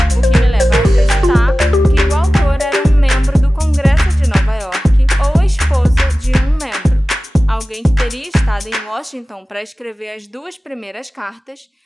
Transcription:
0.00 0.11 D2 medium
0.10 0.79 A#1 loud
0.10 open hi-hat loud
0.10 shaker medium
0.23 0.34 C5 medium
0.23 closed hi-hat medium
0.23 shaker medium
0.35 0.42 A#4 medium
0.35 kick loud
0.35 clap medium
0.35 closed hi-hat soft
0.35 mid tom medium
0.35 shaker soft
0.60 0.67 C5 loud
0.60 open hi-hat loud
0.60 shaker medium
0.73 0.84 A#4 medium
0.73 clap medium
0.73 closed hi-hat medium
0.73 mid tom medium
0.73 shaker soft
0.85 1.29 G1 medium
0.85 0.97 G4 medium
0.85 kick loud
0.85 crash medium
0.85 shaker soft
0.98 1.09 D5 medium
1.10 1.22 G5 medium
1.10 clap loud
1.10 shaker medium
1.23 1.34 F4 loud
1.23 shaker medium
1.35 kick loud
1.35 shaker soft
1.48 1.59 C5 medium
1.60 2.54 D2 medium
1.60 1.72 D5 medium
1.60 clap medium
1.60 shaker medium
1.73 1.84 G4 loud
1.73 shaker medium
1.85 1.97 G4 medium
1.85 kick loud
1.85 shaker soft
1.98 2.09 G4 medium
1.98 clap medium
2.10 shaker medium
2.24 shaker medium
2.35 2.42 G5 medium
2.35 kick loud
2.35 clap medium
2.35 shaker soft
2.60 2.72 D5 medium
2.60 shaker medium
2.73 2.84 G4 medium
2.73 clap medium
2.73 shaker soft
2.85 3.29 G1 medium
2.85 kick loud
2.85 shaker soft
3.10 clap loud
3.10 shaker loud
3.24 shaker medium
3.35 kick loud
3.35 shaker soft
3.60 3.77 D2 medium
3.60 shaker loud
3.74 shaker medium
3.85 4.29 D2 medium
3.85 kick loud
3.85 shaker soft
3.98 clap medium
4.10 shaker medium
4.24 shaker medium
4.35 kick loud
4.35 clap medium
4.35 shaker soft
4.60 shaker loud
4.73 clap medium
4.73 shaker medium
4.85 5.29 G1 medium
4.85 kick loud
4.85 shaker soft
5.10 clap loud
5.10 shaker medium
5.24 shaker medium
5.35 kick loud
5.35 shaker soft
5.60 6.16 D2 medium
5.60 clap medium
5.60 shaker medium
5.74 shaker medium
5.85 kick loud
5.85 shaker soft
5.98 clap medium
6.10 shaker medium
6.24 6.54 F1 loud
6.24 shaker medium
6.35 kick loud
6.35 clap medium
6.35 shaker soft
6.60 shaker loud
6.73 clap medium
6.73 shaker soft
6.85 kick loud
6.85 shaker soft
7.10 clap medium
7.10 shaker medium
7.24 shaker medium
7.35 kick loud
7.35 shaker soft
7.61 shaker medium
7.74 shaker medium
7.85 kick loud
7.85 shaker soft
7.98 clap medium
8.10 shaker medium
8.24 shaker medium
8.35 kick loud
8.35 clap medium
8.35 shaker soft
8.60 shaker medium
8.73 clap medium
8.73 shaker medium

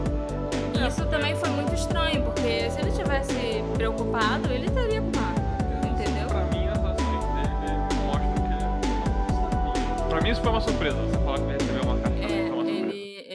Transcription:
0.00 0.15 G1 medium
0.00 1.88 G3 medium
0.00 1.87 D4 medium
0.00 1.87 A4 medium
0.00 3.48 B4 medium
0.06 0.30 D5 loud
0.06 kick loud
0.06 closed hi-hat medium
0.29 0.45 G1 loud
0.29 0.77 B4 loud
0.29 closed hi-hat medium
0.52 0.68 G1 loud
0.52 snare loud
0.52 closed hi-hat medium
0.75 0.91 G1 loud
0.75 0.98 D5 medium
0.75 kick loud
0.75 closed hi-hat medium
0.98 1.14 G1 loud
0.98 1.46 D5 loud
0.98 kick loud
0.98 closed hi-hat medium
1.21 1.37 G1 loud
1.21 closed hi-hat medium
1.44 1.60 G1 loud
1.44 1.67 F#5 loud
1.44 snare loud
1.44 closed hi-hat medium
1.67 1.84 F#1 medium
1.67 1.92 E5 loud
1.67 kick medium
1.67 closed hi-hat medium
1.90 2.07 E1 loud
1.90 3.50 E3 medium
1.90 5.56 E4 medium
1.90 3.50 G4 medium
1.90 2.61 D5 loud
1.90 kick loud
1.90 closed hi-hat medium
2.13 2.30 E1 loud
2.13 kick medium
2.13 closed hi-hat medium
2.37 2.53 E1 loud
2.37 snare loud
2.37 closed hi-hat medium
2.60 2.76 E1 medium
2.60 3.30 C#5 loud
2.60 closed hi-hat medium
2.83 2.99 E1 loud
2.83 kick loud
2.83 closed hi-hat medium
3.06 3.22 E1 loud
3.06 kick medium
3.06 closed hi-hat medium
3.29 3.45 E1 loud
3.29 3.54 B4 medium
3.29 snare loud
3.29 closed hi-hat medium
3.52 3.84 A1 medium
3.52 5.58 A3 medium
3.52 5.58 C#4 medium
3.52 3.77 A4 loud
3.52 closed hi-hat medium
3.75 4.00 C#5 loud
3.75 kick loud
3.75 closed hi-hat medium
3.98 4.14 A1 medium
3.98 4.46 A4 loud
3.98 closed hi-hat medium
4.21 4.37 A1 loud
4.21 snare loud
4.21 closed hi-hat medium
4.44 4.60 A1 loud
4.44 4.67 C#5 loud
4.44 kick loud
4.44 closed hi-hat medium
4.67 4.83 A1 medium
4.67 5.10 C#5 loud
4.67 kick loud
4.67 closed hi-hat medium
4.90 5.07 A1 loud
4.90 closed hi-hat medium
5.13 5.30 A1 loud
5.13 5.38 A5 loud
5.13 snare loud
5.13 closed hi-hat medium
5.36 5.53 C#2 medium
5.36 5.61 G5 loud
5.36 kick medium
5.36 closed hi-hat medium
5.36 mid tom loud
5.60 5.76 D2 loud
5.60 7.20 D3 medium
5.60 9.25 D4 medium
5.60 7.20 F#4 medium
5.60 9.25 A4 medium
5.60 6.31 F#5 loud
5.60 kick loud
5.60 closed hi-hat medium
5.83 5.99 D2 loud
5.83 kick loud
5.83 closed hi-hat medium
6.06 6.22 D2 loud
6.06 snare loud
6.06 closed hi-hat medium
6.29 6.45 D2 loud
6.29 6.98 E5 loud
6.29 closed hi-hat medium
6.52 6.68 D2 medium
6.52 kick loud
6.52 closed hi-hat medium
6.75 6.91 D2 medium
6.75 kick loud
6.75 closed hi-hat medium
6.98 7.14 D2 loud
6.98 7.20 B5 loud
6.98 snare loud
6.98 closed hi-hat medium
7.21 7.54 G1 medium
7.21 9.27 G3 medium
7.21 10.87 B4 medium
7.21 7.46 A5 loud
7.21 closed hi-hat medium
7.44 8.15 G5 loud
7.44 kick medium
7.44 closed hi-hat medium
7.67 7.84 G1 loud
7.67 closed hi-hat medium
7.90 8.07 G1 loud
7.90 snare loud
7.90 closed hi-hat medium
8.13 8.30 G1 loud
8.13 8.84 F#5 loud
8.13 kick loud
8.13 closed hi-hat medium
8.36 8.53 G1 loud
8.36 kick medium
8.36 closed hi-hat medium
8.60 8.76 G1 loud
8.60 closed hi-hat medium
8.83 8.99 G1 loud
8.83 9.07 A5 loud
8.83 snare loud
8.83 closed hi-hat medium
9.06 9.22 F#1 medium
9.06 9.28 G5 loud
9.06 kick medium
9.06 closed hi-hat medium
9.29 9.45 E1 loud
9.29 10.89 E3 medium
9.29 12.92 E4 medium
9.29 10.89 G4 medium
9.29 10.00 F#5 loud
9.29 kick loud
9.29 closed hi-hat medium
9.52 9.68 E1 loud
9.52 kick loud
9.52 closed hi-hat medium
9.75 9.91 E1 loud
9.75 snare loud
9.75 closed hi-hat medium
9.98 10.14 E1 loud
9.98 10.69 E5 loud
9.98 closed hi-hat medium
10.21 10.37 E1 loud
10.21 kick loud
10.21 closed hi-hat medium
10.44 10.60 E1 loud
10.44 kick medium
10.44 closed hi-hat medium
10.67 10.83 E1 loud
10.67 10.92 D5 loud
10.67 snare loud
10.67 closed hi-hat medium
10.90 11.23 A1 medium
10.90 12.92 A3 medium
10.90 12.92 C#4 medium
10.90 12.28 C#5 loud
10.90 closed hi-hat medium
11.13 kick loud
11.13 closed hi-hat medium
11.37 11.53 A1 medium
11.37 closed hi-hat medium
11.60 11.76 A1 medium
11.60 snare loud
11.60 closed hi-hat medium
11.83 11.99 A1 loud
11.83 kick loud
11.83 closed hi-hat medium
12.06 12.22 A1 loud
12.06 kick loud
12.06 closed hi-hat medium
12.29 12.45 A1 loud
12.29 12.77 E4 loud
12.29 closed hi-hat medium
12.75 12.92 F#4 loud

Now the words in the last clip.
Uhum. E É, isso porque- também foi muito estranho, porque se ele tivesse preocupado, ele estaria com uma arma. Entendeu? Pra mim, as ações dele mostram que ele não sabia. Pra mim, isso foi uma surpresa. Você falar que ele recebeu uma carta também É, foi uma surpresa. ele,